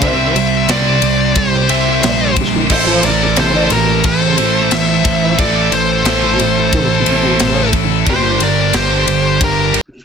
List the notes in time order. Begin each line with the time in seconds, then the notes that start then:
0.01 C2 C3 G3 C4 G4 C5 E5, kick, ride
0.09 G4 C5
0.16 G4 C5
0.24 G4 C5
0.32 C2 C3 G3 G4 C5, ride
0.40 G4 C5
0.47 G4 C5
0.55 G4 C5
0.63 G4 C5
0.68 C2 C3 G3 C4 G4 C5 D5, snare, ride
0.78 G4 C5
0.86 G4 C5
0.94 G4 C5
1.00 C2 C3 G3 G4 C5, ride
1.09 G4 C5
1.16 G4 C5
1.24 G4 C5
1.33 C2 C3 G3 G4 C5, kick, ride
1.37 G4 C5
1.46 G4 C5
1.55 G4 C5
1.63 G4 C5
1.69 C2 C3 G3 C4 G4 C5 E5, ride
1.78 G4 C5
1.86 G4 C5
1.92 G4 C5
2.00 A#1 C3 G3 G4 C5, snare, ride
2.07 G4 C5
2.16 G4 C5
2.24 G4 C5
2.31 G4 C5
2.36 C3 G3 G4, kick, ride
2.40 C5
2.47 G4 C5
2.54 G4 C5
2.63 G4 C5
2.69 A1 A2 E3 A3 E4 A4 C5, kick, crash
2.78 E4 A4
2.86 E4 A4
2.93 E4 A4
3.01 A1 A2 E3 E4 A4 D5, ride
3.07 E4 A4 A#4
3.16 E4 A4
3.23 E4 A4
3.31 E4 A4
3.36 A1 A2 E3 A3 E4 A4 C5, snare, ride
3.47 E4 A4
3.53 E4 A4
3.63 E4 A4
3.70 A1 A2 E3 E4 A4 A#4, ride
3.75 E4 G4 A4
3.85 E4 A4
3.92 E4 A4
4.00 A2 E4 A4, kick, ride
4.05 A1 E3 E4 A4 C5
4.15 E4 A4
4.22 E4 A4
4.30 E4 A4
4.37 A1 A2 E3 A3 E4 A4, ride
4.46 E4 A4
4.54 E4 A4
4.62 E4 A4
4.69 A1 A2 E3 E4 A4 E5, snare, ride
4.73 E4 C5
4.77 A4
4.84 E4 A4
4.91 E4 A4
4.99 E4 A4
5.04 A1 A2 E3 E4, kick, ride
5.08 A4
5.15 E4 A4
5.21 E4 A4
5.30 E4 A4
5.38 A1 A2 E3 A3 E4 A4 D5, kick, ride
5.46 E4 A4
5.53 E4 A4
5.62 E4 A4
5.69 A1 A2 E3 E4 A4, ride
5.73 C5
5.77 E4 A4
5.85 E4 A4
5.92 E4 A4
6.01 A1 A2 E4 A4
6.05 E3 A3 E4 A4, snare, ride
6.15 E4 A4
6.23 E4 A4
6.31 E4 A4
6.38 A1 A2 E3 E4 A4, ride
6.46 E4 A4
6.53 E4 A4
6.60 E4 A4
6.68 A2 E3 E4 A4
6.73 A1 E4, kick, ride
6.77 A4
6.84 E4 A4
6.92 E4 A4
7.01 E4 A4
7.06 A1 A2 E3 A3 E4 A4, ride
7.14 E4 A4
7.23 E4 A4
7.30 E4 A4
7.38 A1 A2 E3 E4 A4, snare, ride
7.44 E4 A4
7.54 E4 A4
7.61 E4 A4
7.69 A2 E4 A4
7.73 E3 E4 A4, kick, ride
7.83 E4 A4
7.91 E4 A4
8.00 E4 A4
8.05 G1 G2 D3 G3 D4 G4, kick, ride
8.10 D4 C5
8.16 G4
8.21 D4 G4
8.29 D4 G4
8.38 G1 G2 D3 D4 G4, ride
8.43 D4 G4 A#4 D5
8.51 D4 G4
8.59 D4 G4
8.68 D4 G4
8.73 G1 G2 D3 G3 D4 G4 C5, snare, ride
8.83 D4 G4
8.91 D4 G4
8.98 D4 G4
9.06 G1 G2 D3 D4 G4, ride
9.14 D4 G4
9.22 D4 G4
9.29 D4 G4
9.36 D4 G4
9.41 G1 G2 D3 D4 G4 A#4, kick, ride
9.52 D4 G4
9.59 D4 G4
9.67 D4 G4
9.73 G1 G2 D3 G3 D4 G4, ride